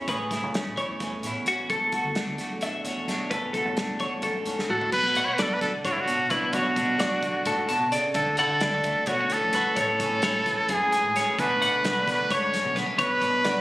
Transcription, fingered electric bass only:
0.07 0.43 A1 medium
0.43 0.61 C#2 medium
0.66 0.75 A1 medium
0.90 1.17 E2 medium
1.23 1.33 A2 medium
1.45 1.69 A1 medium
1.69 1.97 E1 medium
2.04 2.13 D2 medium
2.26 2.36 D2 medium
2.50 2.78 B1 medium
2.84 2.94 E1 medium
3.07 3.17 B1 medium
3.31 3.65 E1 medium
3.65 3.84 A1 medium
3.89 3.98 E1 medium
4.11 4.39 B1 medium
4.46 4.55 E2 medium
4.69 4.88 A1 medium
4.93 5.16 B1 medium
5.15 5.34 B2 medium
5.39 5.57 B1 loud
5.61 5.71 B1 loud
5.85 6.04 G#2 medium
6.18 6.37 B2 medium
6.53 6.78 B1 medium
6.76 6.95 B2 medium
6.99 7.18 B1 medium
7.23 7.32 B1 loud
7.46 7.65 G#2 medium
7.80 7.99 B2 medium
8.14 8.40 D2 medium
8.39 8.57 D3 medium
8.61 8.80 D2 loud
8.84 8.93 D2 loud
9.07 9.25 B2 medium
9.44 9.62 A#1 medium
9.77 10.01 A1 medium
9.99 10.18 A2 medium
10.22 10.41 A1 medium
10.46 10.55 A1 loud
10.69 10.87 F#2 medium
11.03 11.21 A1 medium
11.38 11.63 B1 medium
11.61 11.79 B2 medium
11.84 12.02 B1 loud
12.07 12.16 B1 medium
12.30 12.48 G#2 medium
12.65 12.83 B2 medium
12.99 13.23 B1 medium
13.22 13.40 B2 medium
13.44 13.60 B1 loud

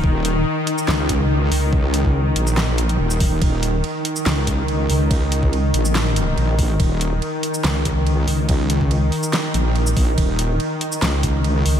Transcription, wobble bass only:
0.04 0.44 D#1 loud
0.88 1.50 C#2 loud
1.51 2.34 C#2 loud
2.36 2.98 A#1 loud
2.99 3.40 D#1 loud
3.42 3.82 D#1 loud
4.26 4.88 C#2 loud
4.89 5.72 C#2 loud
5.74 6.36 A#1 loud
6.37 6.78 A#1 loud
6.80 7.20 D#1 loud
7.64 8.26 C#2 loud
8.28 9.11 C#2 loud
9.54 9.95 A#1 medium
9.97 10.16 A#1 loud
10.18 10.58 D#1 loud
11.02 11.64 C#2 loud
11.66 11.80 C#2 loud

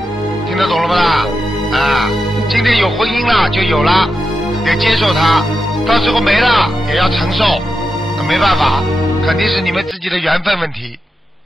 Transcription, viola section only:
0.07 0.88 G#3 medium
0.07 0.89 D#4 medium
0.89 3.31 G#3 medium
0.89 3.31 D#4 medium
3.35 4.15 G#3 medium
3.35 4.15 D#4 medium
4.17 4.96 G#3 medium
4.17 4.97 D#4 medium
4.97 5.77 G#3 medium
4.97 5.77 D#4 medium
5.78 6.20 G#3 medium
5.78 6.61 D#4 medium
6.21 6.62 F#3 medium
6.61 7.44 F3 medium
6.61 7.44 D4 medium
7.45 8.27 F3 medium
7.45 8.27 D4 medium
8.28 9.91 D#3 medium
8.28 9.91 D#4 medium

